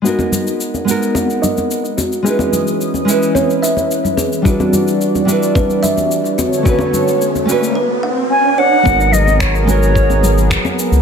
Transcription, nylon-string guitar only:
\new Staff \with { instrumentName = "Nylon-string guitar" } { \time 4/4 \key gis \minor \tempo 4 = 109 <gis b dis' fis' ais'>4. <gis b dis' fis' ais'>2~ <gis b dis' fis' ais'>8 | <gis cis' dis' e' b'>4. <gis cis' e' b'>2~ <gis cis' e' b'>8 | <g d' e' fis' b'>4. <g d' e' fis' b'>2 r8 | <a cis' d' fis' b'>4. <a cis' d' fis' b'>8 r2 |
<gis b dis' fis' ais'>4. <gis b dis' fis' ais'>2~ <gis b dis' fis' ais'>8 | }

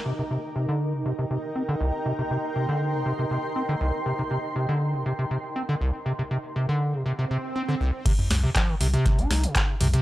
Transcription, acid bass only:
\new Staff \with { instrumentName = "Acid bass" } { \clef bass \time 4/4 \key c \minor \tempo 4 = 120 c16 c16 c16 r16 c16 d8 c16 c16 c16 c16 r16 c'16 d16 c,16 r16 | c16 c16 c16 r16 c16 d8 c16 c16 c16 c16 r16 c'16 d16 c,16 r16 | c16 c16 c16 r16 c16 d8 c16 c16 c16 c16 r16 c'16 d16 c,16 r16 | c16 c16 c16 r16 c16 d8 c16 c16 c16 c16 r16 c'16 d16 c,16 r16 |
c16 r8 c16 f16 ees16 c16 c8 ees'8 c16 d16 c16 c16 c16 | }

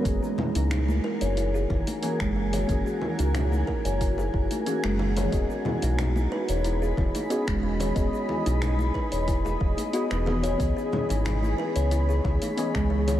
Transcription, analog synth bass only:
\new Staff \with { instrumentName = "Analog synth bass" } { \clef bass \time 4/4 \key fis \mixolydian \tempo 4 = 91 fis,,16 r8 cis,8. r16 fis,,8. fis,,16 r8 fis,,8. | fis,,16 r8 cis,8. r16 fis,,8. fis,,16 r8 fis,,8. | e,,16 r8 b,,8. r16 e,,8. e,,16 r8 e,,8. | e,,16 r8 b,,8. r16 e,,8. e,,16 r8 e,,8. |
cis,16 r8 gis,,8. r16 cis,8. cis,16 r8 cis,8. | }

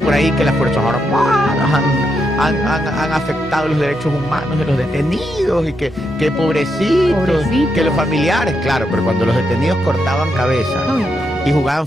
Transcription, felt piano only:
\new Staff \with { instrumentName = "Felt piano" } { \time 4/4 \key cis \dorian \tempo 4 = 83 cis,8 <cis' cis''>8 <gis' cis''>8 <cis' cis''>8 gis,8 <cis' cis''>8 <gis' cis''>8 <cis' cis''>8 | b,,8 <fis' fis''>8 <b' dis''>8 <fis' dis''>8 fis,8 <fis' dis''>8 <b' dis''>8 <fis' dis''>8 | cis,8 <cis' cis''>8 <gis' cis''>8 <cis' cis''>8 gis,8 <cis' cis''>8 <gis' cis''>8 <cis' cis''>8 | fis,8 <cis' cis''>8 <fis' cis''>8 <cis' cis''>8 cis8 <cis' cis''>8 <fis' cis''>8 <cis' cis''>8 | }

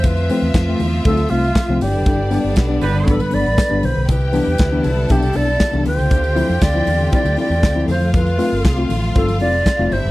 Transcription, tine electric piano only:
\new Staff \with { instrumentName = "Tine electric piano" } { \time 4/4 \key f \lydian \tempo 4 = 118 r8 <f a c'>16 r8 <f a c'>16 r8 <a c'>16 r16 <a c'>16 r8 <f a c'>16 r16 <g, d>16 | <g, d>16 r16 <g b d'>16 <b d'>16 r16 <g b d'>16 r16 <g, d>16 <b d'>16 <g, d>16 <b d'>16 r8 <g b d'>16 r16 <g, d>16 | c16 r16 <e b d'>16 <b d'>16 r16 <e b d'>16 r16 c16 <b d'>16 c16 <b d'>16 r8 <e b d'>16 r16 d16 | d16 r16 <f c' e'>16 <c' e'>16 r16 <f c' e'>16 r16 d16 <c' e'>16 d16 <c' e'>16 r8 <f c' e'>16 r16 f16 |
f16 r16 <a c' f'>16 <c' f'>16 r16 <a c' f'>16 r16 f16 <c' f'>16 f16 <c' f'>16 r8 <a c' f'>16 r16 <g, d>16 | }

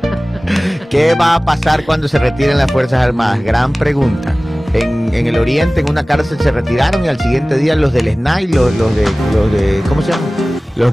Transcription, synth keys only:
\new Staff \with { instrumentName = "Synth keys" } { \time 4/4 \key f \dorian \tempo 4 = 113 <f bes d' bes'>1 | <f bes d' bes'>2.~ <f bes d' bes'>8 <f bes ees' bes'>8~ | <f bes ees' bes'>2.~ <f bes ees' bes'>8 <f bes ees' bes'>8~ | <f bes ees' bes'>2.~ <f bes ees' bes'>8 r8 |
<f aes c' g'>4 r16 <f aes c' g'>4 r16 <f aes c' g'>8. r16 <f aes c' g'>8 | }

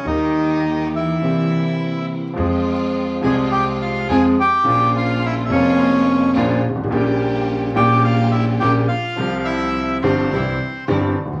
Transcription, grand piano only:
\new Staff \with { instrumentName = "Grand piano" } { \clef bass \time 4/4 \key c \phrygian \tempo 4 = 105 <ees, ees g bes g'>2 <c, c e bes c' g'>2 | \key f \minor <f, f aes c' aes'>4. <c, c f aes c' aes'>4. <f, f aes c' aes'>8 r8 | <bes,, bes, des f bes f'>4. <f,, f, des f bes f'>4. <bes,, bes, des f bes f'>8 r32 g,,32 aes,,32 a,,32 | <bes,, bes, des g bes g'>4. <bes,, bes, des g bes g'>4. <bes,, bes, des g bes g'>8 r8 |
<c, c f g c' g'>4. <g,, g, f g c' g'>8 <c, c e g c' g'>8 r8 <g,, g, e g c' g'>8 r32 d,32 ees,32 r32 | }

